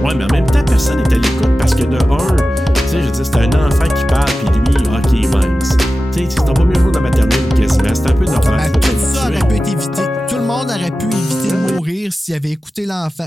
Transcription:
Already playing: 808-style bass C2, grand piano C3 C4 C5
0.10 closed hi-hat
0.29 808-style bass C3, grand piano D#3, kick, closed hi-hat
0.48 808-style bass C2, grand piano C3, kick, closed hi-hat
0.67 808-style bass C2, grand piano C4, kick, open hi-hat
0.86 grand piano C5, closed hi-hat
1.05 808-style bass C2, grand piano C4, kick, closed hi-hat
1.15 closed hi-hat
1.24 grand piano C3, snare, clap, closed hi-hat
1.34 808-style bass D#2
1.43 808-style bass C2, grand piano C4, kick
1.62 808-style bass G2, kick, closed hi-hat
1.67 closed hi-hat
1.72 cross-stick, closed hi-hat
1.77 closed hi-hat
1.81 808-style bass D#2, grand piano D#3, closed hi-hat
2.00 808-style bass C#2, grand piano C#3, kick, closed hi-hat
2.19 808-style bass F3, grand piano C#4, closed hi-hat, open hi-hat
2.29 808-style bass F2, kick, closed hi-hat
2.38 grand piano C#5, closed hi-hat
2.48 808-style bass C2
2.57 808-style bass F2, grand piano C#4, closed hi-hat
2.67 808-style bass C#2, kick
2.76 grand piano C#3, snare, clap, closed hi-hat
2.95 grand piano C#4
3.14 closed hi-hat
3.33 808-style bass G#2, grand piano F3, kick, closed hi-hat
3.52 808-style bass C#2, grand piano C#3, kick, closed hi-hat
3.71 808-style bass C#2, grand piano C#4, kick, closed hi-hat, open hi-hat
3.76 closed hi-hat
3.81 closed hi-hat
3.85 closed hi-hat
3.90 grand piano C#5, closed hi-hat
4.09 808-style bass C#2, grand piano C#4, kick, closed hi-hat
4.15 closed hi-hat
4.22 closed hi-hat
4.28 grand piano C#3, snare, clap, closed hi-hat
4.47 808-style bass C#2, grand piano C#4, kick
4.66 808-style bass C#2, kick, closed hi-hat
4.72 cross-stick, closed hi-hat
4.79 closed hi-hat
4.85 grand piano F3, closed hi-hat
5.04 808-style bass C2, grand piano C3, kick, closed hi-hat
5.23 grand piano C4, closed hi-hat, open hi-hat
5.32 808-style bass C2, kick, closed hi-hat
5.42 grand piano C5, closed hi-hat
5.61 grand piano C4, closed hi-hat
5.70 808-style bass C2, kick
5.80 grand piano C3, snare, clap, closed hi-hat
5.99 grand piano C4
6.18 closed hi-hat
6.37 808-style bass C3, grand piano D#3, kick, closed hi-hat
6.56 808-style bass C2, grand piano C3, kick, closed hi-hat
6.75 808-style bass C2, grand piano C4, kick, open hi-hat
6.94 grand piano C5, closed hi-hat
7.13 808-style bass C2, grand piano C4, kick, closed hi-hat
7.22 closed hi-hat
7.32 grand piano C3, snare, clap, closed hi-hat
7.41 808-style bass D#2
7.51 808-style bass C2, grand piano C4, kick
7.70 808-style bass G2, kick, closed hi-hat
7.75 closed hi-hat
7.79 cross-stick, closed hi-hat
7.84 closed hi-hat
7.89 808-style bass D#2, grand piano D#3, closed hi-hat
8.08 808-style bass C#2, grand piano C#3, kick, closed hi-hat
8.27 808-style bass F3, grand piano C#4, closed hi-hat, open hi-hat
8.36 808-style bass F2, kick, closed hi-hat
8.46 grand piano C#5, closed hi-hat
8.55 808-style bass C2
8.65 808-style bass F2, grand piano C#4, closed hi-hat
8.74 808-style bass C#2, kick
8.84 grand piano C#3, snare, clap, closed hi-hat
9.03 grand piano C#4
9.22 closed hi-hat
9.41 808-style bass G#2, grand piano F3, kick, closed hi-hat
9.60 grand piano C#3
9.79 grand piano C#4
9.98 grand piano C#5
10.17 grand piano C#4
10.36 grand piano C#3
10.55 grand piano C#4
10.93 grand piano F3
11.12 grand piano C3, closed hi-hat, crash
11.31 grand piano C4, closed hi-hat, open hi-hat
11.40 closed hi-hat
11.50 grand piano C5, closed hi-hat
11.68 grand piano C4, closed hi-hat

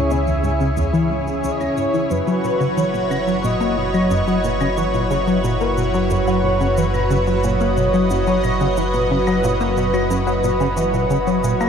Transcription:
Already playing: analog synth bass C#2, analog synth pad C#3 C#4 E4 G#4, synth texture E4 C#5, soft synth lead C#5
0.11 synth arpeggio sound B2, soft synth lead E5, cabasa
0.27 synth arpeggio sound E2, cabasa
0.43 synth arpeggio sound G#2, cabasa
0.60 synth arpeggio sound C#3, cabasa
0.77 synth arpeggio sound E2, cabasa
0.94 synth arpeggio sound E3, cabasa
1.11 synth arpeggio sound G#2
1.27 synth arpeggio sound C#3, cabasa
1.44 synth arpeggio sound C#2, soft synth lead C#5, cabasa
1.51 soft synth lead D#5
1.58 synth arpeggio sound E2, soft synth lead C#5, cabasa, claves
1.77 synth arpeggio sound G#2, cabasa
1.94 synth arpeggio sound E3, cabasa
2.10 analog synth bass F#1, synth arpeggio sound F#2, analog synth pad F#3 F#4 B4 C#5, soft synth lead B4, cabasa
2.27 synth arpeggio sound F#3, cabasa
2.44 synth arpeggio sound A#2, cabasa
2.61 synth arpeggio sound C#3, cabasa
2.77 synth arpeggio sound E3, soft synth lead C#5, cabasa
2.94 synth arpeggio sound A#2, cabasa
3.11 synth arpeggio sound C#3, cabasa, claves
3.28 synth arpeggio sound F#3, cabasa
3.44 synth arpeggio sound A#2, soft synth lead D#5, cabasa
3.61 synth arpeggio sound A#3, cabasa
3.78 synth arpeggio sound B2
3.94 synth arpeggio sound F#3, cabasa, claves
4.11 synth arpeggio sound F#2, cabasa
4.27 synth arpeggio sound F#3, cabasa
4.44 synth arpeggio sound A#2, cabasa
4.61 synth arpeggio sound C#3, cabasa, claves
4.77 synth arpeggio sound E3, soft synth lead C#5, cabasa
4.94 synth arpeggio sound A#2, cabasa
5.11 synth arpeggio sound C#3, cabasa
5.27 synth arpeggio sound F#3, cabasa
5.44 synth arpeggio sound A#2, cabasa
5.61 synth arpeggio sound A#3, cabasa
5.77 synth arpeggio sound B2, cabasa
5.94 synth arpeggio sound F#3, cabasa
6.10 synth arpeggio sound F#2, soft synth lead C#5, cabasa
6.27 synth arpeggio sound F#3, cabasa
6.44 synth arpeggio sound A#2
6.61 synth arpeggio sound C#3, cabasa
6.77 synth arpeggio sound E3, soft synth lead B4, cabasa
6.94 synth arpeggio sound A#2, cabasa, claves
7.11 synth arpeggio sound C#3, cabasa
7.27 synth arpeggio sound F#3, cabasa
7.44 synth arpeggio sound A#2, soft synth lead C#5, analog synth pad D#5, cabasa
7.60 synth arpeggio sound A#3, cabasa
7.77 synth arpeggio sound B2, cabasa
7.94 synth arpeggio sound F#3, cabasa
8.10 synth arpeggio sound F#2, cabasa
8.27 synth arpeggio sound F#3, cabasa
8.44 synth arpeggio sound A#2, cabasa, claves
8.61 synth arpeggio sound C#3, cabasa
8.77 synth arpeggio sound E3, soft synth lead B4, cabasa
8.94 synth arpeggio sound A#2, cabasa
9.11 synth arpeggio sound C#3
9.27 synth arpeggio sound F#3, cabasa, claves
9.44 synth arpeggio sound A#2, cabasa
9.61 synth arpeggio sound A#3, cabasa
9.77 synth arpeggio sound B2, cabasa
9.94 synth arpeggio sound F#3, cabasa, claves
10.10 synth arpeggio sound F#2, cabasa
10.27 synth arpeggio sound F#3, cabasa
10.44 synth arpeggio sound A#2, cabasa
10.60 synth arpeggio sound C#3, cabasa
10.77 synth arpeggio sound E3, cabasa
10.94 synth arpeggio sound A#2, cabasa
11.10 synth arpeggio sound C#3, cabasa
11.27 synth arpeggio sound F#3, cabasa
11.44 synth arpeggio sound A#2, cabasa
11.61 synth arpeggio sound A#3, cabasa, claves

